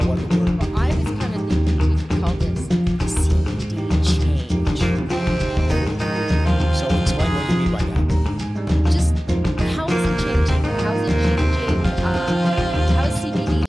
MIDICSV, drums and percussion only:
0, 0, Header, 1, 3, 480
1, 0, Start_track
1, 0, Tempo, 598205
1, 14, Time_signature, 4, 2, 24, 8
1, 10958, End_track
2, 0, Start_track
2, 0, Title_t, "Shekere"
2, 10, Note_on_c, 9, 82, 89
2, 90, Note_off_c, 9, 82, 0
2, 143, Note_on_c, 9, 82, 30
2, 223, Note_off_c, 9, 82, 0
2, 251, Note_on_c, 9, 82, 71
2, 331, Note_off_c, 9, 82, 0
2, 381, Note_on_c, 9, 82, 30
2, 461, Note_off_c, 9, 82, 0
2, 499, Note_on_c, 9, 82, 91
2, 579, Note_off_c, 9, 82, 0
2, 620, Note_on_c, 9, 82, 30
2, 700, Note_off_c, 9, 82, 0
2, 730, Note_on_c, 9, 82, 74
2, 810, Note_off_c, 9, 82, 0
2, 852, Note_on_c, 9, 82, 30
2, 933, Note_off_c, 9, 82, 0
2, 969, Note_on_c, 9, 82, 88
2, 1049, Note_off_c, 9, 82, 0
2, 1109, Note_on_c, 9, 82, 31
2, 1190, Note_off_c, 9, 82, 0
2, 1209, Note_on_c, 9, 82, 66
2, 1289, Note_off_c, 9, 82, 0
2, 1344, Note_on_c, 9, 82, 33
2, 1425, Note_off_c, 9, 82, 0
2, 1460, Note_on_c, 9, 82, 88
2, 1540, Note_off_c, 9, 82, 0
2, 1580, Note_on_c, 9, 82, 27
2, 1661, Note_off_c, 9, 82, 0
2, 1693, Note_on_c, 9, 82, 72
2, 1773, Note_off_c, 9, 82, 0
2, 1824, Note_on_c, 9, 82, 31
2, 1905, Note_off_c, 9, 82, 0
2, 1931, Note_on_c, 9, 82, 89
2, 2011, Note_off_c, 9, 82, 0
2, 2053, Note_on_c, 9, 82, 30
2, 2134, Note_off_c, 9, 82, 0
2, 2171, Note_on_c, 9, 82, 72
2, 2252, Note_off_c, 9, 82, 0
2, 2298, Note_on_c, 9, 82, 29
2, 2379, Note_off_c, 9, 82, 0
2, 2408, Note_on_c, 9, 82, 104
2, 2488, Note_off_c, 9, 82, 0
2, 2540, Note_on_c, 9, 82, 30
2, 2621, Note_off_c, 9, 82, 0
2, 2644, Note_on_c, 9, 82, 73
2, 2724, Note_off_c, 9, 82, 0
2, 2780, Note_on_c, 9, 82, 32
2, 2860, Note_off_c, 9, 82, 0
2, 2886, Note_on_c, 9, 82, 93
2, 2966, Note_off_c, 9, 82, 0
2, 3028, Note_on_c, 9, 82, 35
2, 3108, Note_off_c, 9, 82, 0
2, 3133, Note_on_c, 9, 82, 72
2, 3214, Note_off_c, 9, 82, 0
2, 3260, Note_on_c, 9, 82, 33
2, 3340, Note_off_c, 9, 82, 0
2, 3365, Note_on_c, 9, 82, 81
2, 3445, Note_off_c, 9, 82, 0
2, 3501, Note_on_c, 9, 82, 27
2, 3581, Note_off_c, 9, 82, 0
2, 3607, Note_on_c, 9, 82, 73
2, 3688, Note_off_c, 9, 82, 0
2, 3735, Note_on_c, 9, 82, 33
2, 3815, Note_off_c, 9, 82, 0
2, 3848, Note_on_c, 9, 82, 88
2, 3928, Note_off_c, 9, 82, 0
2, 3972, Note_on_c, 9, 82, 33
2, 4053, Note_off_c, 9, 82, 0
2, 4090, Note_on_c, 9, 82, 73
2, 4170, Note_off_c, 9, 82, 0
2, 4225, Note_on_c, 9, 82, 32
2, 4305, Note_off_c, 9, 82, 0
2, 4331, Note_on_c, 9, 82, 98
2, 4411, Note_off_c, 9, 82, 0
2, 4457, Note_on_c, 9, 82, 29
2, 4537, Note_off_c, 9, 82, 0
2, 4567, Note_on_c, 9, 82, 71
2, 4648, Note_off_c, 9, 82, 0
2, 4698, Note_on_c, 9, 82, 34
2, 4779, Note_off_c, 9, 82, 0
2, 4809, Note_on_c, 9, 82, 90
2, 4890, Note_off_c, 9, 82, 0
2, 4934, Note_on_c, 9, 82, 33
2, 5015, Note_off_c, 9, 82, 0
2, 5041, Note_on_c, 9, 82, 75
2, 5122, Note_off_c, 9, 82, 0
2, 5183, Note_on_c, 9, 82, 34
2, 5263, Note_off_c, 9, 82, 0
2, 5291, Note_on_c, 9, 82, 92
2, 5371, Note_off_c, 9, 82, 0
2, 5427, Note_on_c, 9, 82, 28
2, 5507, Note_off_c, 9, 82, 0
2, 5531, Note_on_c, 9, 82, 75
2, 5611, Note_off_c, 9, 82, 0
2, 5665, Note_on_c, 9, 82, 33
2, 5745, Note_off_c, 9, 82, 0
2, 5776, Note_on_c, 9, 82, 92
2, 5856, Note_off_c, 9, 82, 0
2, 5907, Note_on_c, 9, 82, 31
2, 5987, Note_off_c, 9, 82, 0
2, 6016, Note_on_c, 9, 82, 73
2, 6096, Note_off_c, 9, 82, 0
2, 6148, Note_on_c, 9, 82, 26
2, 6228, Note_off_c, 9, 82, 0
2, 6251, Note_on_c, 9, 82, 102
2, 6331, Note_off_c, 9, 82, 0
2, 6393, Note_on_c, 9, 82, 28
2, 6473, Note_off_c, 9, 82, 0
2, 6499, Note_on_c, 9, 82, 75
2, 6580, Note_off_c, 9, 82, 0
2, 6629, Note_on_c, 9, 82, 32
2, 6709, Note_off_c, 9, 82, 0
2, 6734, Note_on_c, 9, 82, 97
2, 6814, Note_off_c, 9, 82, 0
2, 6864, Note_on_c, 9, 82, 36
2, 6944, Note_off_c, 9, 82, 0
2, 6974, Note_on_c, 9, 82, 64
2, 7054, Note_off_c, 9, 82, 0
2, 7097, Note_on_c, 9, 82, 27
2, 7177, Note_off_c, 9, 82, 0
2, 7207, Note_on_c, 9, 82, 86
2, 7287, Note_off_c, 9, 82, 0
2, 7345, Note_on_c, 9, 82, 26
2, 7425, Note_off_c, 9, 82, 0
2, 7450, Note_on_c, 9, 82, 71
2, 7530, Note_off_c, 9, 82, 0
2, 7587, Note_on_c, 9, 82, 35
2, 7668, Note_off_c, 9, 82, 0
2, 7692, Note_on_c, 9, 82, 89
2, 7772, Note_off_c, 9, 82, 0
2, 7821, Note_on_c, 9, 82, 34
2, 7901, Note_off_c, 9, 82, 0
2, 7930, Note_on_c, 9, 82, 73
2, 8010, Note_off_c, 9, 82, 0
2, 8058, Note_on_c, 9, 82, 26
2, 8139, Note_off_c, 9, 82, 0
2, 8172, Note_on_c, 9, 82, 100
2, 8252, Note_off_c, 9, 82, 0
2, 8305, Note_on_c, 9, 82, 31
2, 8386, Note_off_c, 9, 82, 0
2, 8403, Note_on_c, 9, 82, 77
2, 8483, Note_off_c, 9, 82, 0
2, 8544, Note_on_c, 9, 82, 31
2, 8624, Note_off_c, 9, 82, 0
2, 8659, Note_on_c, 9, 82, 103
2, 8739, Note_off_c, 9, 82, 0
2, 8788, Note_on_c, 9, 82, 33
2, 8868, Note_off_c, 9, 82, 0
2, 8901, Note_on_c, 9, 82, 65
2, 8981, Note_off_c, 9, 82, 0
2, 9024, Note_on_c, 9, 82, 32
2, 9104, Note_off_c, 9, 82, 0
2, 9137, Note_on_c, 9, 82, 83
2, 9218, Note_off_c, 9, 82, 0
2, 9257, Note_on_c, 9, 82, 28
2, 9337, Note_off_c, 9, 82, 0
2, 9375, Note_on_c, 9, 82, 71
2, 9455, Note_off_c, 9, 82, 0
2, 9495, Note_on_c, 9, 82, 33
2, 9575, Note_off_c, 9, 82, 0
2, 9604, Note_on_c, 9, 82, 84
2, 9684, Note_off_c, 9, 82, 0
2, 9735, Note_on_c, 9, 82, 32
2, 9815, Note_off_c, 9, 82, 0
2, 9847, Note_on_c, 9, 82, 75
2, 9927, Note_off_c, 9, 82, 0
2, 9982, Note_on_c, 9, 82, 30
2, 10062, Note_off_c, 9, 82, 0
2, 10089, Note_on_c, 9, 82, 92
2, 10169, Note_off_c, 9, 82, 0
2, 10224, Note_on_c, 9, 82, 30
2, 10304, Note_off_c, 9, 82, 0
2, 10328, Note_on_c, 9, 82, 74
2, 10408, Note_off_c, 9, 82, 0
2, 10455, Note_on_c, 9, 82, 31
2, 10536, Note_off_c, 9, 82, 0
2, 10556, Note_on_c, 9, 82, 99
2, 10636, Note_off_c, 9, 82, 0
2, 10689, Note_on_c, 9, 82, 33
2, 10769, Note_off_c, 9, 82, 0
2, 10800, Note_on_c, 9, 82, 68
2, 10880, Note_off_c, 9, 82, 0
2, 10923, Note_on_c, 9, 82, 29
2, 10958, Note_off_c, 9, 82, 0
2, 10958, End_track
3, 0, Start_track
3, 0, Title_t, "Drums"
3, 8, Note_on_c, 9, 36, 90
3, 10, Note_on_c, 9, 53, 56
3, 13, Note_on_c, 9, 38, 30
3, 89, Note_off_c, 9, 36, 0
3, 91, Note_off_c, 9, 53, 0
3, 94, Note_off_c, 9, 38, 0
3, 136, Note_on_c, 9, 63, 92
3, 142, Note_on_c, 9, 38, 30
3, 217, Note_off_c, 9, 63, 0
3, 223, Note_off_c, 9, 38, 0
3, 250, Note_on_c, 9, 53, 56
3, 253, Note_on_c, 9, 38, 73
3, 330, Note_off_c, 9, 53, 0
3, 333, Note_off_c, 9, 38, 0
3, 377, Note_on_c, 9, 36, 67
3, 378, Note_on_c, 9, 53, 55
3, 457, Note_off_c, 9, 36, 0
3, 458, Note_off_c, 9, 53, 0
3, 488, Note_on_c, 9, 36, 70
3, 489, Note_on_c, 9, 53, 51
3, 492, Note_on_c, 9, 38, 28
3, 568, Note_off_c, 9, 36, 0
3, 569, Note_off_c, 9, 53, 0
3, 572, Note_off_c, 9, 38, 0
3, 613, Note_on_c, 9, 63, 77
3, 617, Note_on_c, 9, 36, 73
3, 694, Note_off_c, 9, 63, 0
3, 697, Note_off_c, 9, 36, 0
3, 725, Note_on_c, 9, 64, 93
3, 728, Note_on_c, 9, 36, 69
3, 730, Note_on_c, 9, 46, 62
3, 733, Note_on_c, 9, 38, 29
3, 806, Note_off_c, 9, 64, 0
3, 809, Note_off_c, 9, 36, 0
3, 811, Note_off_c, 9, 46, 0
3, 814, Note_off_c, 9, 38, 0
3, 857, Note_on_c, 9, 53, 50
3, 857, Note_on_c, 9, 63, 33
3, 937, Note_off_c, 9, 63, 0
3, 938, Note_off_c, 9, 53, 0
3, 964, Note_on_c, 9, 63, 35
3, 968, Note_on_c, 9, 53, 62
3, 972, Note_on_c, 9, 38, 33
3, 1044, Note_off_c, 9, 63, 0
3, 1049, Note_off_c, 9, 53, 0
3, 1052, Note_off_c, 9, 38, 0
3, 1203, Note_on_c, 9, 63, 98
3, 1207, Note_on_c, 9, 53, 54
3, 1210, Note_on_c, 9, 38, 74
3, 1283, Note_off_c, 9, 63, 0
3, 1287, Note_off_c, 9, 53, 0
3, 1291, Note_off_c, 9, 38, 0
3, 1336, Note_on_c, 9, 53, 49
3, 1339, Note_on_c, 9, 38, 62
3, 1416, Note_off_c, 9, 53, 0
3, 1419, Note_off_c, 9, 38, 0
3, 1449, Note_on_c, 9, 63, 92
3, 1450, Note_on_c, 9, 53, 53
3, 1530, Note_off_c, 9, 53, 0
3, 1530, Note_off_c, 9, 63, 0
3, 1581, Note_on_c, 9, 38, 30
3, 1662, Note_off_c, 9, 38, 0
3, 1683, Note_on_c, 9, 64, 84
3, 1692, Note_on_c, 9, 53, 56
3, 1695, Note_on_c, 9, 38, 31
3, 1763, Note_off_c, 9, 64, 0
3, 1772, Note_off_c, 9, 53, 0
3, 1775, Note_off_c, 9, 38, 0
3, 1810, Note_on_c, 9, 63, 67
3, 1818, Note_on_c, 9, 36, 73
3, 1818, Note_on_c, 9, 53, 51
3, 1821, Note_on_c, 9, 38, 67
3, 1891, Note_off_c, 9, 63, 0
3, 1898, Note_off_c, 9, 36, 0
3, 1898, Note_off_c, 9, 53, 0
3, 1902, Note_off_c, 9, 38, 0
3, 1929, Note_on_c, 9, 53, 57
3, 1931, Note_on_c, 9, 36, 91
3, 1932, Note_on_c, 9, 38, 28
3, 2009, Note_off_c, 9, 53, 0
3, 2011, Note_off_c, 9, 36, 0
3, 2013, Note_off_c, 9, 38, 0
3, 2056, Note_on_c, 9, 63, 92
3, 2136, Note_off_c, 9, 63, 0
3, 2171, Note_on_c, 9, 53, 54
3, 2175, Note_on_c, 9, 38, 75
3, 2252, Note_off_c, 9, 53, 0
3, 2255, Note_off_c, 9, 38, 0
3, 2300, Note_on_c, 9, 53, 57
3, 2301, Note_on_c, 9, 36, 72
3, 2303, Note_on_c, 9, 38, 31
3, 2380, Note_off_c, 9, 53, 0
3, 2381, Note_off_c, 9, 36, 0
3, 2383, Note_off_c, 9, 38, 0
3, 2412, Note_on_c, 9, 53, 51
3, 2413, Note_on_c, 9, 36, 66
3, 2415, Note_on_c, 9, 38, 28
3, 2492, Note_off_c, 9, 53, 0
3, 2493, Note_off_c, 9, 36, 0
3, 2496, Note_off_c, 9, 38, 0
3, 2542, Note_on_c, 9, 63, 86
3, 2544, Note_on_c, 9, 36, 71
3, 2622, Note_off_c, 9, 63, 0
3, 2624, Note_off_c, 9, 36, 0
3, 2655, Note_on_c, 9, 36, 76
3, 2656, Note_on_c, 9, 46, 70
3, 2659, Note_on_c, 9, 63, 85
3, 2659, Note_on_c, 9, 64, 89
3, 2735, Note_off_c, 9, 36, 0
3, 2737, Note_off_c, 9, 46, 0
3, 2739, Note_off_c, 9, 63, 0
3, 2739, Note_off_c, 9, 64, 0
3, 2787, Note_on_c, 9, 63, 32
3, 2792, Note_on_c, 9, 53, 50
3, 2795, Note_on_c, 9, 38, 31
3, 2867, Note_off_c, 9, 63, 0
3, 2872, Note_off_c, 9, 53, 0
3, 2876, Note_off_c, 9, 38, 0
3, 2902, Note_on_c, 9, 63, 33
3, 2905, Note_on_c, 9, 53, 60
3, 2982, Note_off_c, 9, 63, 0
3, 2985, Note_off_c, 9, 53, 0
3, 3136, Note_on_c, 9, 63, 86
3, 3141, Note_on_c, 9, 53, 52
3, 3144, Note_on_c, 9, 38, 67
3, 3216, Note_off_c, 9, 63, 0
3, 3221, Note_off_c, 9, 53, 0
3, 3225, Note_off_c, 9, 38, 0
3, 3277, Note_on_c, 9, 38, 72
3, 3357, Note_off_c, 9, 38, 0
3, 3380, Note_on_c, 9, 63, 90
3, 3386, Note_on_c, 9, 53, 58
3, 3460, Note_off_c, 9, 63, 0
3, 3466, Note_off_c, 9, 53, 0
3, 3515, Note_on_c, 9, 38, 30
3, 3595, Note_off_c, 9, 38, 0
3, 3619, Note_on_c, 9, 64, 76
3, 3621, Note_on_c, 9, 53, 61
3, 3699, Note_off_c, 9, 64, 0
3, 3701, Note_off_c, 9, 53, 0
3, 3746, Note_on_c, 9, 53, 58
3, 3748, Note_on_c, 9, 36, 79
3, 3749, Note_on_c, 9, 38, 64
3, 3752, Note_on_c, 9, 63, 74
3, 3826, Note_off_c, 9, 53, 0
3, 3828, Note_off_c, 9, 36, 0
3, 3829, Note_off_c, 9, 38, 0
3, 3833, Note_off_c, 9, 63, 0
3, 3858, Note_on_c, 9, 53, 60
3, 3860, Note_on_c, 9, 36, 94
3, 3861, Note_on_c, 9, 38, 33
3, 3938, Note_off_c, 9, 53, 0
3, 3940, Note_off_c, 9, 36, 0
3, 3942, Note_off_c, 9, 38, 0
3, 3999, Note_on_c, 9, 63, 98
3, 4079, Note_off_c, 9, 63, 0
3, 4102, Note_on_c, 9, 53, 54
3, 4106, Note_on_c, 9, 38, 74
3, 4183, Note_off_c, 9, 53, 0
3, 4186, Note_off_c, 9, 38, 0
3, 4227, Note_on_c, 9, 53, 62
3, 4230, Note_on_c, 9, 36, 70
3, 4230, Note_on_c, 9, 38, 29
3, 4307, Note_off_c, 9, 53, 0
3, 4310, Note_off_c, 9, 36, 0
3, 4310, Note_off_c, 9, 38, 0
3, 4341, Note_on_c, 9, 36, 72
3, 4341, Note_on_c, 9, 53, 56
3, 4344, Note_on_c, 9, 38, 27
3, 4421, Note_off_c, 9, 53, 0
3, 4422, Note_off_c, 9, 36, 0
3, 4425, Note_off_c, 9, 38, 0
3, 4469, Note_on_c, 9, 36, 80
3, 4474, Note_on_c, 9, 63, 88
3, 4549, Note_off_c, 9, 36, 0
3, 4554, Note_off_c, 9, 63, 0
3, 4576, Note_on_c, 9, 64, 88
3, 4578, Note_on_c, 9, 46, 63
3, 4581, Note_on_c, 9, 36, 67
3, 4656, Note_off_c, 9, 64, 0
3, 4658, Note_off_c, 9, 46, 0
3, 4661, Note_off_c, 9, 36, 0
3, 4711, Note_on_c, 9, 63, 35
3, 4712, Note_on_c, 9, 53, 57
3, 4715, Note_on_c, 9, 38, 31
3, 4791, Note_off_c, 9, 63, 0
3, 4792, Note_off_c, 9, 53, 0
3, 4795, Note_off_c, 9, 38, 0
3, 4823, Note_on_c, 9, 53, 61
3, 4825, Note_on_c, 9, 63, 36
3, 4903, Note_off_c, 9, 53, 0
3, 4906, Note_off_c, 9, 63, 0
3, 5057, Note_on_c, 9, 63, 100
3, 5058, Note_on_c, 9, 53, 47
3, 5061, Note_on_c, 9, 38, 64
3, 5137, Note_off_c, 9, 63, 0
3, 5138, Note_off_c, 9, 53, 0
3, 5141, Note_off_c, 9, 38, 0
3, 5188, Note_on_c, 9, 53, 49
3, 5188, Note_on_c, 9, 64, 74
3, 5192, Note_on_c, 9, 38, 60
3, 5268, Note_off_c, 9, 64, 0
3, 5269, Note_off_c, 9, 53, 0
3, 5272, Note_off_c, 9, 38, 0
3, 5296, Note_on_c, 9, 63, 85
3, 5305, Note_on_c, 9, 53, 53
3, 5377, Note_off_c, 9, 63, 0
3, 5385, Note_off_c, 9, 53, 0
3, 5440, Note_on_c, 9, 38, 27
3, 5520, Note_off_c, 9, 38, 0
3, 5537, Note_on_c, 9, 64, 92
3, 5546, Note_on_c, 9, 53, 53
3, 5549, Note_on_c, 9, 38, 31
3, 5617, Note_off_c, 9, 64, 0
3, 5626, Note_off_c, 9, 53, 0
3, 5630, Note_off_c, 9, 38, 0
3, 5658, Note_on_c, 9, 63, 80
3, 5671, Note_on_c, 9, 36, 80
3, 5674, Note_on_c, 9, 53, 51
3, 5678, Note_on_c, 9, 38, 66
3, 5739, Note_off_c, 9, 63, 0
3, 5751, Note_off_c, 9, 36, 0
3, 5755, Note_off_c, 9, 53, 0
3, 5758, Note_off_c, 9, 38, 0
3, 5780, Note_on_c, 9, 53, 54
3, 5781, Note_on_c, 9, 36, 90
3, 5860, Note_off_c, 9, 53, 0
3, 5861, Note_off_c, 9, 36, 0
3, 5897, Note_on_c, 9, 63, 94
3, 5915, Note_on_c, 9, 38, 31
3, 5977, Note_off_c, 9, 63, 0
3, 5995, Note_off_c, 9, 38, 0
3, 6022, Note_on_c, 9, 53, 53
3, 6025, Note_on_c, 9, 38, 69
3, 6102, Note_off_c, 9, 53, 0
3, 6105, Note_off_c, 9, 38, 0
3, 6148, Note_on_c, 9, 36, 67
3, 6150, Note_on_c, 9, 53, 57
3, 6153, Note_on_c, 9, 38, 29
3, 6228, Note_off_c, 9, 36, 0
3, 6230, Note_off_c, 9, 53, 0
3, 6233, Note_off_c, 9, 38, 0
3, 6259, Note_on_c, 9, 36, 66
3, 6262, Note_on_c, 9, 53, 50
3, 6265, Note_on_c, 9, 38, 31
3, 6340, Note_off_c, 9, 36, 0
3, 6342, Note_off_c, 9, 53, 0
3, 6345, Note_off_c, 9, 38, 0
3, 6378, Note_on_c, 9, 63, 93
3, 6388, Note_on_c, 9, 36, 76
3, 6458, Note_off_c, 9, 63, 0
3, 6468, Note_off_c, 9, 36, 0
3, 6491, Note_on_c, 9, 64, 99
3, 6498, Note_on_c, 9, 36, 73
3, 6498, Note_on_c, 9, 46, 70
3, 6571, Note_off_c, 9, 64, 0
3, 6578, Note_off_c, 9, 36, 0
3, 6578, Note_off_c, 9, 46, 0
3, 6614, Note_on_c, 9, 63, 30
3, 6630, Note_on_c, 9, 53, 50
3, 6694, Note_off_c, 9, 63, 0
3, 6710, Note_off_c, 9, 53, 0
3, 6736, Note_on_c, 9, 53, 61
3, 6739, Note_on_c, 9, 38, 32
3, 6816, Note_off_c, 9, 53, 0
3, 6819, Note_off_c, 9, 38, 0
3, 6958, Note_on_c, 9, 63, 103
3, 6975, Note_on_c, 9, 53, 49
3, 6978, Note_on_c, 9, 38, 72
3, 7039, Note_off_c, 9, 63, 0
3, 7055, Note_off_c, 9, 53, 0
3, 7058, Note_off_c, 9, 38, 0
3, 7100, Note_on_c, 9, 64, 73
3, 7104, Note_on_c, 9, 38, 72
3, 7180, Note_off_c, 9, 64, 0
3, 7184, Note_off_c, 9, 38, 0
3, 7203, Note_on_c, 9, 63, 88
3, 7210, Note_on_c, 9, 53, 49
3, 7283, Note_off_c, 9, 63, 0
3, 7290, Note_off_c, 9, 53, 0
3, 7345, Note_on_c, 9, 38, 29
3, 7425, Note_off_c, 9, 38, 0
3, 7439, Note_on_c, 9, 64, 82
3, 7456, Note_on_c, 9, 53, 57
3, 7460, Note_on_c, 9, 38, 31
3, 7519, Note_off_c, 9, 64, 0
3, 7537, Note_off_c, 9, 53, 0
3, 7540, Note_off_c, 9, 38, 0
3, 7580, Note_on_c, 9, 53, 51
3, 7583, Note_on_c, 9, 36, 76
3, 7583, Note_on_c, 9, 38, 77
3, 7660, Note_off_c, 9, 53, 0
3, 7663, Note_off_c, 9, 36, 0
3, 7664, Note_off_c, 9, 38, 0
3, 7686, Note_on_c, 9, 63, 29
3, 7692, Note_on_c, 9, 53, 60
3, 7694, Note_on_c, 9, 36, 91
3, 7766, Note_off_c, 9, 63, 0
3, 7772, Note_off_c, 9, 53, 0
3, 7774, Note_off_c, 9, 36, 0
3, 7819, Note_on_c, 9, 63, 91
3, 7899, Note_off_c, 9, 63, 0
3, 7932, Note_on_c, 9, 53, 55
3, 7935, Note_on_c, 9, 38, 68
3, 8012, Note_off_c, 9, 53, 0
3, 8015, Note_off_c, 9, 38, 0
3, 8061, Note_on_c, 9, 53, 54
3, 8063, Note_on_c, 9, 36, 75
3, 8064, Note_on_c, 9, 38, 30
3, 8141, Note_off_c, 9, 53, 0
3, 8143, Note_off_c, 9, 36, 0
3, 8144, Note_off_c, 9, 38, 0
3, 8173, Note_on_c, 9, 53, 56
3, 8174, Note_on_c, 9, 36, 67
3, 8253, Note_off_c, 9, 53, 0
3, 8254, Note_off_c, 9, 36, 0
3, 8295, Note_on_c, 9, 63, 93
3, 8304, Note_on_c, 9, 36, 74
3, 8375, Note_off_c, 9, 63, 0
3, 8384, Note_off_c, 9, 36, 0
3, 8409, Note_on_c, 9, 64, 93
3, 8415, Note_on_c, 9, 36, 78
3, 8416, Note_on_c, 9, 46, 68
3, 8490, Note_off_c, 9, 64, 0
3, 8495, Note_off_c, 9, 36, 0
3, 8496, Note_off_c, 9, 46, 0
3, 8536, Note_on_c, 9, 63, 34
3, 8544, Note_on_c, 9, 53, 56
3, 8616, Note_off_c, 9, 63, 0
3, 8624, Note_off_c, 9, 53, 0
3, 8657, Note_on_c, 9, 53, 67
3, 8737, Note_off_c, 9, 53, 0
3, 8885, Note_on_c, 9, 63, 105
3, 8896, Note_on_c, 9, 53, 56
3, 8899, Note_on_c, 9, 38, 67
3, 8965, Note_off_c, 9, 63, 0
3, 8976, Note_off_c, 9, 53, 0
3, 8979, Note_off_c, 9, 38, 0
3, 9022, Note_on_c, 9, 53, 52
3, 9025, Note_on_c, 9, 38, 68
3, 9102, Note_off_c, 9, 53, 0
3, 9105, Note_off_c, 9, 38, 0
3, 9129, Note_on_c, 9, 63, 84
3, 9138, Note_on_c, 9, 53, 51
3, 9209, Note_off_c, 9, 63, 0
3, 9218, Note_off_c, 9, 53, 0
3, 9368, Note_on_c, 9, 64, 86
3, 9377, Note_on_c, 9, 53, 61
3, 9448, Note_off_c, 9, 64, 0
3, 9457, Note_off_c, 9, 53, 0
3, 9504, Note_on_c, 9, 36, 74
3, 9510, Note_on_c, 9, 53, 54
3, 9513, Note_on_c, 9, 38, 70
3, 9585, Note_off_c, 9, 36, 0
3, 9590, Note_off_c, 9, 53, 0
3, 9593, Note_off_c, 9, 38, 0
3, 9615, Note_on_c, 9, 36, 98
3, 9619, Note_on_c, 9, 38, 58
3, 9695, Note_off_c, 9, 36, 0
3, 9700, Note_off_c, 9, 38, 0
3, 9740, Note_on_c, 9, 63, 106
3, 9749, Note_on_c, 9, 38, 55
3, 9820, Note_off_c, 9, 63, 0
3, 9829, Note_off_c, 9, 38, 0
3, 9987, Note_on_c, 9, 38, 60
3, 10067, Note_off_c, 9, 38, 0
3, 10095, Note_on_c, 9, 36, 66
3, 10175, Note_off_c, 9, 36, 0
3, 10219, Note_on_c, 9, 63, 88
3, 10299, Note_off_c, 9, 63, 0
3, 10328, Note_on_c, 9, 63, 87
3, 10328, Note_on_c, 9, 64, 89
3, 10342, Note_on_c, 9, 38, 69
3, 10408, Note_off_c, 9, 63, 0
3, 10408, Note_off_c, 9, 64, 0
3, 10422, Note_off_c, 9, 38, 0
3, 10467, Note_on_c, 9, 47, 60
3, 10547, Note_off_c, 9, 47, 0
3, 10570, Note_on_c, 9, 63, 33
3, 10650, Note_off_c, 9, 63, 0
3, 10711, Note_on_c, 9, 38, 73
3, 10791, Note_off_c, 9, 38, 0
3, 10806, Note_on_c, 9, 63, 78
3, 10818, Note_on_c, 9, 38, 76
3, 10887, Note_off_c, 9, 63, 0
3, 10899, Note_off_c, 9, 38, 0
3, 10958, End_track
0, 0, End_of_file